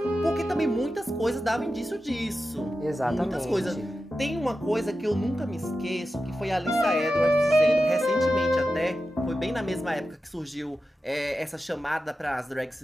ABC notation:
X:1
M:4/4
L:1/8
Q:"Swing" 1/4=118
K:Fmix
V:1 name="Saxophone section"
_A3 z4 z | z8 | z8 | z2 (3f e d- d e2 c- |
c3 z4 z |]
V:2 name="Grand piano"
F,,2 [_A,EF] z [=E,,^G,]2 [G,^A,D=E] z | E,,2 [G,DE] z B,,,2 [G,DE] z | D,,2 [F,CD] z [G,,=B,]2 [G,B,F] z | C,,2 [B,CE] z G,,,2 [B,CE] z |
F,,2 [F,A,E] z [C,,C,]2 [F,A,E] z |]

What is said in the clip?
Porque também muitas coisas davam indício disso. Exatamente. Muitas coisas. Tem uma coisa que eu nunca me esqueço, que foi a Alissa Edwards dizendo recentemente até, foi bem na mesma época que surgiu é, essa chamada para as drags se